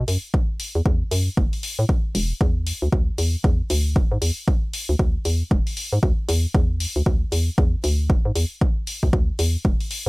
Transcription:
0.08 fm bass F#2, open hi-hat
0.34 kick
0.60 open hi-hat
0.75 fm bass E2
0.86 fm bass E2, kick
1.11 fm bass F#2, open hi-hat
1.37 fm bass F#1, kick
1.53 open hi-hat
1.63 open hi-hat
1.79 fm bass A2
1.89 kick
2.15 fm bass E1, open hi-hat
2.41 fm bass E2, kick
2.67 open hi-hat
2.82 fm bass D2
2.92 fm bass D2, kick
3.18 fm bass E2, open hi-hat
3.44 fm bass E2, kick
3.70 fm bass D2, open hi-hat
3.96 fm bass E1, kick
4.12 fm bass G#2
4.22 fm bass E2, open hi-hat
4.48 kick
4.73 open hi-hat
4.89 fm bass D2
4.99 fm bass D2, kick
5.25 fm bass E2, open hi-hat
5.51 fm bass E1, kick
5.67 open hi-hat
5.77 open hi-hat
5.93 fm bass G#2
6.03 fm bass D2, kick
6.29 fm bass E2, open hi-hat
6.55 fm bass E2, kick
6.80 open hi-hat
6.96 fm bass D2
7.06 fm bass D2, kick
7.32 fm bass E2, open hi-hat
7.58 fm bass E2, kick
7.84 fm bass D2, open hi-hat
8.10 fm bass E1, kick
8.25 fm bass G#2
8.36 fm bass E2, open hi-hat
8.61 kick
8.87 open hi-hat
9.03 fm bass D2, kick
9.13 fm bass D2, kick
9.39 fm bass E2, open hi-hat
9.65 fm bass E1, kick
9.80 open hi-hat
9.91 open hi-hat

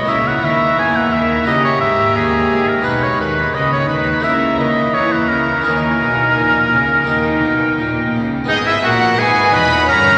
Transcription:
Already playing: oboe D#5
0.05 cello section C#3, harpsichord A#3 E4 A#4, oboe E5
0.09 double bass section C#2, harpsichord C#3, viola section A#3, violin section E4 A#5
0.27 oboe F#5
0.44 double bass section D#2, harpsichord D#3, cello section D#3, oboe E5
0.78 double bass section E2, harpsichord E3, cello section E3, oboe G#5
0.96 oboe F#5
1.12 double bass section D#2, harpsichord D#3, cello section D#3, oboe E5
1.44 double bass section C#2, cello section C#3, harpsichord A#3 D#4 G4, viola section A#3, oboe D#5, violin section A#5
1.48 harpsichord C#3, violin section G4
1.64 oboe C#5
1.80 double bass section G#1, cello section G#2, harpsichord G#2, oboe E5
2.16 double bass section D#2, cello section D#2, harpsichord D#2, oboe G#4
2.51 double bass section G#1, cello section G#2, harpsichord G#2
2.68 oboe A#4
2.81 harpsichord B3 D#4 G#4, oboe B4
2.85 double bass section B1, harpsichord B2, cello section B2, viola section G#3, violin section D#4 B5
3.03 oboe C#5
3.20 double bass section D#2, harpsichord D#3, cello section D#3, oboe B4
3.54 double bass section C#2, harpsichord C#3, cello section C#3, viola section G#3, violin section D#4 B5, oboe D#5
3.73 oboe C#5
3.88 double bass section D#2, harpsichord D#3, cello section D#3, oboe B4
4.20 harpsichord A#3 E4 A#4, oboe E5
4.24 double bass section C#2, harpsichord C#3, cello section C#3, viola section A#3, violin section E4 A#5
4.58 double bass section D#2, harpsichord D#3, cello section D#3, oboe D#5
4.94 double bass section E2, harpsichord E3, cello section E3, viola section A#3, violin section E4 A#5, oboe C#5
5.12 oboe B4
5.29 double bass section C#2, harpsichord C#3, cello section C#3, oboe A#4
5.62 harpsichord A#3 D#4 G#4, violin section D#4, oboe A#4
5.66 double bass section D#2, harpsichord D#3, cello section D#3, viola section A#3, violin section G#5
6.01 double bass section B1, harpsichord B2, cello section B2
6.36 double bass section A#1, harpsichord A#2, cello section A#2
6.73 double bass section C#2, harpsichord C#3, cello section C#3
7.04 harpsichord A#3 D#4 G4, viola section A#3, violin section D#4
7.08 double bass section D#2, harpsichord D#3, cello section D#3, violin section G5
7.43 double bass section B1, harpsichord B2, cello section B2
7.79 double bass section A#1, harpsichord A#2, cello section A#2
8.14 double bass section C#2, cello section C#3, harpsichord C#3
8.44 harpsichord B3 D#4
8.48 double bass section G#1, harpsichord G#2, cello section G#2, viola section B3, oboe D#4, violin section G#4 D#5
8.66 oboe E4, violin section G#4 E5
8.83 double bass section A#1, cello section A#2, harpsichord A#2, oboe F#4, violin section A#4 F#5
9.18 double bass section G#1, harpsichord G#2, cello section G#2, viola section D#4, oboe G#4, violin section B4 G#5
9.52 double bass section E1, cello section E2, harpsichord E2, oboe B4, violin section D#5 B5
9.84 harpsichord C#4 D#4, violin section C#5
9.88 double bass section G1, cello section G2, harpsichord G2, viola section C#4, oboe A#4, violin section A#5

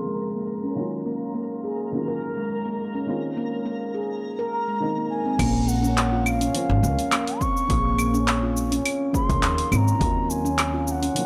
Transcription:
Already playing: felt piano C#3 F3 A#3 C4 G#4 C5, synth texture A#4, bansuri C6
0.06 handpan G#3
0.35 handpan A#3
0.64 handpan C#4
0.75 felt piano D#3 F#3 A#3 C#4 F4
1.06 handpan A#3
1.35 handpan A#3
1.64 handpan G#4
1.91 felt piano D#3 F#3 A#3 C#4 F4
2.08 handpan A#4
2.37 handpan G#3
2.65 handpan A#3
2.95 handpan C#4
3.06 felt piano D#3 G#3 A#3 C4 F4
3.37 handpan A#3
3.66 handpan A#3
3.94 handpan G#4
4.39 handpan A#4
4.52 bansuri A#5
4.68 handpan G#3
4.80 felt piano D#3 G#3 A#3 C4 D#4
4.97 handpan A#3
5.10 bansuri G#5
5.25 handpan C4
5.38 upright bass A#1, felt piano C#3 F3 A#3 C#4 C5, handpan A#3, kick, open hi-hat, crash, claves, shaker
5.68 bansuri F#5, shaker
5.83 handpan C#4, shaker
5.98 clap, open hi-hat, shaker
6.12 handpan F4
6.26 bansuri F5 F#5, claves, shaker
6.41 handpan C#4, open hi-hat, shaker
6.53 felt piano C#3 F3 A#3 C5, open hi-hat, shaker
6.57 felt piano F4
6.69 upright bass G#1
6.83 upright bass C#2, handpan A#3, shaker
6.99 open hi-hat, shaker
7.12 handpan A#3, clap, open hi-hat, claves, shaker
7.27 open hi-hat
7.41 handpan C4, bansuri C#6, kick, shaker
7.57 shaker
7.68 upright bass A#1, felt piano C#3 F3 A#3 C4 G#4, handpan A#3, kick, open hi-hat, shaker
7.99 claves, shaker
8.14 handpan C#4, shaker
8.28 clap, open hi-hat, shaker
8.43 handpan F4
8.57 shaker
8.72 handpan C#4, open hi-hat, shaker
8.85 open hi-hat, claves, shaker
9.12 felt piano C#3 F3 A#3 G#4 C5, handpan A#3, bansuri C6, kick, shaker
9.29 upright bass C#2, kick, open hi-hat, shaker
9.43 upright bass D#2, handpan A#3, clap, open hi-hat, shaker
9.58 open hi-hat
9.71 upright bass G#1, handpan C4, bansuri C6, claves, shaker
9.77 bansuri A#5
9.88 shaker
9.98 upright bass D#2, felt piano D#3 F#3 A#3 C#4, handpan A#3, kick, open hi-hat, shaker
10.03 felt piano F4
10.30 bansuri G#5, shaker
10.45 handpan C#4, shaker
10.59 clap, open hi-hat, claves, shaker
10.74 handpan F4
10.88 bansuri G#5, shaker
10.92 bansuri F#5
11.02 handpan C#4, open hi-hat, shaker
11.14 felt piano D#3 F3 F#3 A#3 C#4, open hi-hat, shaker

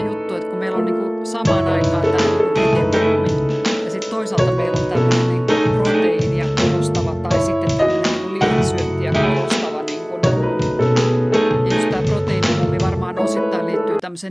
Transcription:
Already playing: upright piano A3 C#4 D#4 E4 G#4 A4 B4 C#5
0.74 upright piano A3 A#3 F4
1.45 fingered electric bass F#1, upright piano E4 C#5, kick, closed hi-hat
1.67 upright piano D#4 B4
1.81 kick, closed hi-hat
2.03 upright piano C#4 A4, snare
2.19 upright piano C#4 G#4, muted clean electric guitar stroke, snare, clap, closed hi-hat
2.40 upright piano C#4 A4
2.55 fingered electric bass C#2, upright piano G#3 A3 E4, clean electric guitar A3 E4 G#4, open hi-hat
2.73 fingered electric bass F#2, upright piano B4, kick
2.78 upright piano D#4
2.93 fingered electric bass F#1, clean electric guitar A3 E4 G#4, upright piano C#4 A4, closed hi-hat
3.27 fingered electric bass C#2, kick, closed hi-hat
3.49 snare
3.66 snare, clap, closed hi-hat
4.02 closed hi-hat
4.38 fingered electric bass B1, upright piano F#4 C#5, kick, closed hi-hat
4.58 upright piano D#4 B4
4.74 muted fingered electric bass stroke, kick, closed hi-hat
4.95 fingered electric bass B2, upright piano C#4 A4, snare
5.12 muted clean electric guitar stroke, snare, clap, closed hi-hat
5.48 clean electric guitar A3 D#4 G#4, upright piano A3 C#4 D#4 G#4 A4, muted fingered electric bass stroke, open hi-hat
5.66 fingered electric bass B1, kick
5.85 clean electric guitar A3 D#4 G#4, closed hi-hat
6.19 fingered electric bass C#2, kick, closed hi-hat
6.41 snare
6.58 fingered electric bass G1, upright piano A3 A#3 F4, snare, clap, closed hi-hat
6.95 fingered electric bass F1, kick, closed hi-hat
7.31 fingered electric bass F#1, upright piano E4 C#5, kick, closed hi-hat
7.67 kick, closed hi-hat
7.79 upright piano F#4 D#5
7.88 snare
8.05 muted clean electric guitar stroke, snare, clap, closed hi-hat
8.41 fingered electric bass C#2, upright piano F#3 A3 E4 A4 F#5, clean electric guitar A3 E4 G#4, open hi-hat
8.58 fingered electric bass F#2, kick
8.78 fingered electric bass F#1, muted clean electric guitar stroke, closed hi-hat
9.12 fingered electric bass C#2, clean electric guitar A3 E4 G#4, upright piano G#4 E5, kick, closed hi-hat
9.35 snare
9.51 snare, clap, closed hi-hat
9.88 closed hi-hat
10.23 fingered electric bass B1, upright piano F#3 A3 C#4 D#4 F#4 C#5, kick, closed hi-hat
10.36 upright piano A#4
10.43 upright piano D#4 B4
10.59 muted fingered electric bass stroke, kick, closed hi-hat
10.79 fingered electric bass B2, upright piano C#4 A4, snare
10.95 upright piano B3 G#4, muted clean electric guitar stroke, snare, clap, closed hi-hat
11.32 clean electric guitar A3 D#4 G#4, upright piano C#4 A4, muted fingered electric bass stroke, closed hi-hat
11.51 fingered electric bass B1, kick
11.70 clean electric guitar A3 D#4 G#4, closed hi-hat
11.90 fingered electric bass C#2, snare
12.05 fingered electric bass F#1, kick, snare, closed hi-hat
12.27 fingered electric bass G#1, snare
12.44 fingered electric bass G1, upright piano A3 A#3 F4, snare, clap, closed hi-hat
12.63 kick
12.80 fingered electric bass F1, kick, closed hi-hat
13.17 upright piano G#3 A3 E4 C#5
13.36 upright piano B4
13.73 upright piano A4
13.90 upright piano G#4

